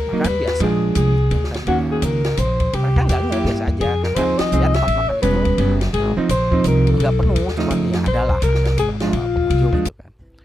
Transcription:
Already playing: D2 A#4
0.12 F#3 A#3 D#4, muted upright bass stroke
0.24 D#2 B4, kick, hi-hat pedal, ride
0.47 snare, ride
0.60 A#1 F3 G#3 D4 G#4, kick, ride
0.95 C2 G#4, kick, hi-hat pedal, ride
1.31 D2, kick, ride
1.44 snare
1.54 snare, ride
1.67 D#2 D#3 A#3 C#4 F#4, kick, ride
1.91 G#4
2.02 C#2 A#4, kick, hi-hat pedal, ride
2.24 snare, ride
2.37 A#1 C5, kick, hi-hat pedal, ride
2.60 kick, ride
2.73 C2 G4, kick, ride
2.96 kick
3.09 E2 G4, kick, hi-hat pedal, ride
3.31 A#3 E4 G4, ride
3.44 G2, kick, snare
3.68 kick
3.80 F2 G#4, kick, ride
4.03 A#4, snare
4.15 D#2 F3 C4 D#4 G#4 C5, kick, hi-hat pedal, ride
4.38 D#5, muted upright bass stroke, snare, ride
4.52 C2 F3 C4 D#4 G#4, hi-hat pedal
4.74 E5, snare, ride
4.87 A1, kick, ride
5.09 C#5, muted upright bass stroke
5.22 E1 G3 B3 C#4 B4, kick, hi-hat pedal, ride
5.45 kick, ride
5.58 F#1 G3 B3 C#4, kick, ride
5.81 snare, ride
5.93 G#1 G#4, kick, ride
6.17 F3 C4 D#4, muted upright bass stroke
6.29 A#1 C5, kick, hi-hat pedal, ride
6.52 F3 C4 D#4, kick
6.64 C2 A#4, kick, hi-hat pedal, ride
6.87 A4, ride
7.00 B1, kick, ride
7.23 kick
7.35 D#2, kick, ride
7.48 snare
7.57 F3 A3 D#4, snare
7.71 F2, kick, hi-hat pedal, ride
7.93 snare, ride
8.06 A#1 C5, kick, ride
8.29 kick
8.42 C2 A#4, kick, hi-hat pedal, ride
8.55 snare
8.65 snare, ride
8.77 G#1 G#4, kick, hi-hat pedal, ride
9.00 F3 G#3 D4 F4, snare, ride
9.13 A#1, kick, ride
9.37 kick
9.50 C2, kick, ride
9.73 F3 G#3 D4, kick
9.85 kick, hi-hat pedal, ride

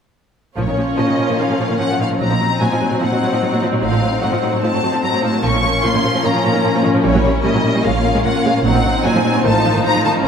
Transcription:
0.57 A#1 A#2 F3 C#4 F4 A#4 C#5
0.67 A#2 D#3
0.77 A#2 F3 C#4
0.97 A#2 F3 C#5 D#5
1.08 A#2 D#3
1.18 A#2 F3 F4
1.29 A#2 F3
1.39 A#2 D#3 F3 F5
1.49 A#2 F3
1.59 A#2 F3 C#4
1.70 A#2 D#3
1.78 A#2 F3 C#5 F#5
1.90 A#2 F3
1.99 A#2 D#3 F4 F5
2.10 A#2 F3
2.18 A#1 A#2 F#3 C4 D#4 C5
2.22 A#5
2.30 A#2 F3
2.40 A#2 F#3 C4
2.60 A#2 F#3 D#5 G#5
2.72 A#2 F3
2.81 A#2 F#3 F#4
2.91 A#2 F#3
3.01 A#2 F3 F#5
3.12 A#2 F#3
3.21 A#2 F#3 C4
3.32 A#2 F3
3.42 A#2 F#3 D#5
3.52 A#2 F#3
3.62 A#2 F3 F#4
3.72 A#2 F#3
3.81 A1 A2 F#3 F5
3.92 A2 F3
4.02 A2 F#3 C4
4.22 A2 F#3 D#5 F#5
4.32 A2 F3
4.42 A2 F#3 D#4
4.52 A2 F#3
4.63 A2 F3 A3 A5
4.73 A2 F#3
4.83 A2 F#3 C4
4.93 A2 F3
5.02 A2 F#3 D#5 A#5
5.12 A2 F#3
5.22 A2 F3 D#4 A5
5.32 A2 F#3
5.43 A#1 A#2 F3 C#4 F4 A#4 C#6
5.53 A#2 D#3
5.63 A#2 F3 C#4
5.84 A#2 F3 A#4 C6
5.94 A#2 D#3
6.04 A#2 F3 F4
6.14 A#2 F3
6.23 A#2 D#3 F3 A#5
6.34 A#2 F3
6.44 A#2 F3 C#4
6.54 A#2 D#3
6.63 A#2 F3 A#4
6.74 A#2 F3
6.84 A#2 D#3 F4
6.94 A#2 F3
7.03 A#1 A#2 G3 E4 C#5
7.13 A#2 F#3
7.24 A#2 G3 C#4
7.44 A#2 G3 G4 D#5
7.54 A#2 F#3
7.64 A#2 G3 E4
7.74 A#2 G3
7.84 A#1 A#2 G#3 F4 F5
7.94 A#2 A#3
8.04 A#2 A#3 C#4
8.14 A#2 G#3
8.24 A#2 A#3 A#4 F#5
8.34 A#2 A#3
8.44 A#2 G#3 F4 F5
8.55 A#2 A#3
8.64 A#1 A#2 F#3 C4 D#4 C5 F#5
8.74 A#2 F3
8.84 A#2 F#3 C4
9.04 A#2 F#3 C5 G#5
9.15 A#2 F3
9.24 A#2 F#3 D#4
9.35 A#2 F#3
9.43 A1 A2 D#3 D#4 F4 A5
9.54 A2 F3
9.64 A2 F3 D#4
9.74 A2 D#3
9.84 A2 F3 C5 A#5
9.94 A2 F3
10.04 A2 D#3 F4 A5
10.14 A2 F3

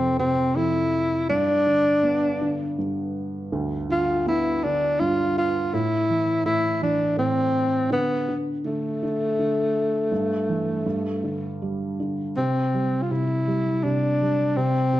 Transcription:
Already playing: F2 C3 C4
0.19 C3 C4
0.56 F2 E4
1.29 G2 D4
1.67 D3
2.03 B3
2.41 D3
2.78 G2
3.52 D2
3.90 D3 F4
4.26 B3 E4
4.64 D3 D4
5.00 G2 F4
5.38 F4
5.73 A2 E4
6.10 E3
6.46 A2 E4
6.82 E3 D4
7.17 A2 C4
7.91 D3 B3
8.28 D3
8.65 D3 A3
9.03 D3
9.39 D3
10.12 G2
10.49 E3
10.86 G2
11.23 D3
11.62 G3
12.00 D3
12.37 C3 C4
12.74 G3
13.02 F4
13.11 C3 E4
13.47 G3
13.83 C3 D4
14.22 G3
14.57 C3 C4
14.93 C3

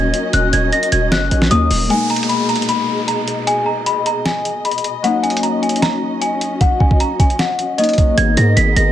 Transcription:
Already playing: D#1 F#3 A#3 C#4 D#4 F#4 A#4 D#5 G#6
0.14 closed hi-hat
0.33 D#1 F#6, closed hi-hat
0.53 D#1 G#6, closed hi-hat
0.72 A#6, closed hi-hat
0.83 closed hi-hat
0.92 D#1 G#6, closed hi-hat
1.12 F#1 F#6, snare, closed hi-hat
1.31 A#1, closed hi-hat
1.42 snare
1.50 D#2 F#3 A#3 C#4 D#4 D#6, closed hi-hat
1.71 D#1, open hi-hat
1.88 B2 G#3 A#3 B3 D#4 G#4 D#5 G#5, closed hi-hat, downlifter
2.10 A#5, closed hi-hat
2.16 closed hi-hat
2.23 closed hi-hat
2.29 B5, closed hi-hat
2.49 A#5, closed hi-hat
2.56 closed hi-hat
2.62 closed hi-hat
2.69 B5, closed hi-hat
3.08 A#5, closed hi-hat
3.28 closed hi-hat
3.47 G#5, closed hi-hat
3.66 A#5
3.86 B5, closed hi-hat
4.06 A#5, closed hi-hat
4.25 G#5, snare, closed hi-hat
4.45 closed hi-hat
4.65 B5, closed hi-hat
4.71 closed hi-hat
4.78 closed hi-hat
4.84 closed hi-hat
5.02 F#3 A#3 C#4 D#4 F#4 F#5, closed hi-hat
5.23 G#5, closed hi-hat
5.30 closed hi-hat
5.37 closed hi-hat
5.43 A#5, closed hi-hat
5.62 G#5, closed hi-hat
5.69 closed hi-hat
5.76 closed hi-hat
5.82 A#5, snare, closed hi-hat
6.21 G#5, closed hi-hat
6.41 closed hi-hat
6.61 F#5, kick, closed hi-hat
6.80 G#5, kick
6.91 kick
7.00 A#5, closed hi-hat
7.20 G#5, kick, closed hi-hat
7.30 closed hi-hat
7.39 F#5, snare, closed hi-hat
7.59 closed hi-hat
7.78 F#3 A#3 C#4 D#4 D#5, closed hi-hat
7.84 closed hi-hat
7.89 closed hi-hat
7.93 closed hi-hat
7.98 kick, closed hi-hat
8.18 G#1 B3 G#4 A#4 D#5 G#6, closed hi-hat
8.37 G#2 A#6, closed hi-hat
8.57 G#1 B6, closed hi-hat
8.76 G#1 A#6, closed hi-hat

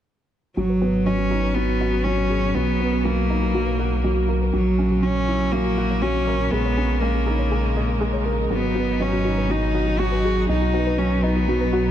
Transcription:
0.57 G#1 B2 F#3 F#4
0.66 F#3 B4
0.81 B3 F#4
1.06 F#3 C#4 D#5
1.18 F#4
1.31 D#4 F#4
1.43 D#4 G#4 B4
1.55 F#3 B3 F#4
1.81 F#4 D#5
1.93 F#4
2.04 F#3 C#4 F#4
2.18 B4
2.30 F#4 G#4
2.55 B1 F#3 B3 D#5
2.68 F#4
2.80 B3 F#4
2.93 B4
3.05 F#3 A#3 F#4
3.30 D#4 D#5
3.42 F#4 A#4
3.54 F#3 F#4
3.66 B4
3.79 F#4
4.04 F#3 D#5
4.16 F#4
4.29 F#4 A#4
4.42 B4
4.53 A#1 C#3 F#3 F#4
4.78 C#4 E5
4.92 F#4
5.03 F#3 C#4 F#4
5.16 C#5
5.28 E4 F#4
5.43 E4
5.52 F#3 A#3 E5
5.66 F#4
5.78 F#4
5.91 C#5
6.02 F#3 C#4 F#4
6.27 A#4 E5
6.40 F#4
6.51 A#1 G#3 B3 G#4
6.65 C#5
6.77 C#4 G#4
6.94 G#3
7.01 G#3 A#3 D#5
7.14 G#4
7.26 D#4 G#4
7.39 D#4 C#5
7.51 G#3 G#4
7.76 G#4 D#5
7.89 G#4
8.01 G#3 G#4
8.13 C#5
8.26 G#4 A#4
8.50 G#1 B2 F#3 B3 F#4
8.62 B4
8.75 B3 F#4
9.00 F#3 C#4 D#5
9.13 F#3 F#4
9.25 D#4 F#4
9.38 G#4 B4
9.50 F#3 D#4 F#4
9.75 F#4 D#5
9.87 F#4
9.99 F#3 F#4
10.12 B4
10.24 F#4 G#4
10.49 B1 F#3 D#4 D#5
10.62 F#4
10.74 B3 F#4
10.87 B4
10.98 F#3 C#4 F#4
11.05 A#4
11.23 B3 D#4 D#5
11.36 F#4
11.48 F#3 F#4
11.61 B4
11.73 F#4

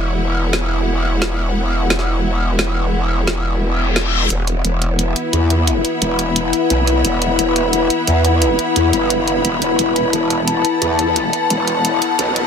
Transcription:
Already playing: E1 B3 E4 B4 E5 F#5
0.53 snare
1.22 snare
1.90 snare
1.99 snare
2.59 snare
3.27 snare
3.62 reverse cymbal
3.96 snare
4.30 E1 B3 E4 B4 F#5, closed hi-hat
4.47 closed hi-hat
4.52 E4
4.64 E1, closed hi-hat
4.82 closed hi-hat
4.99 E5, closed hi-hat
5.16 closed hi-hat
5.30 E2 B5, closed hi-hat
5.50 closed hi-hat
5.67 closed hi-hat
5.85 closed hi-hat
6.02 E1, closed hi-hat
6.19 closed hi-hat
6.36 closed hi-hat
6.53 closed hi-hat
6.70 B1, closed hi-hat
6.87 closed hi-hat
7.05 E1, closed hi-hat
7.22 closed hi-hat
7.39 E1, closed hi-hat
7.56 closed hi-hat
7.73 closed hi-hat
7.90 closed hi-hat
8.07 E2, closed hi-hat
8.25 closed hi-hat
8.42 closed hi-hat
8.59 closed hi-hat
8.76 E2, closed hi-hat
8.93 G1, closed hi-hat
9.10 closed hi-hat
9.28 closed hi-hat
9.45 E1, closed hi-hat
9.62 E1, closed hi-hat
9.79 E1 A5, closed hi-hat, riser
9.96 closed hi-hat
10.13 E1, closed hi-hat
10.30 closed hi-hat
10.48 F#5, closed hi-hat
10.65 closed hi-hat
10.82 E2, closed hi-hat
10.99 closed hi-hat
11.16 closed hi-hat
11.33 closed hi-hat
11.50 E1, closed hi-hat
11.68 closed hi-hat
11.85 closed hi-hat
12.02 closed hi-hat
12.19 B1, closed hi-hat
12.36 closed hi-hat

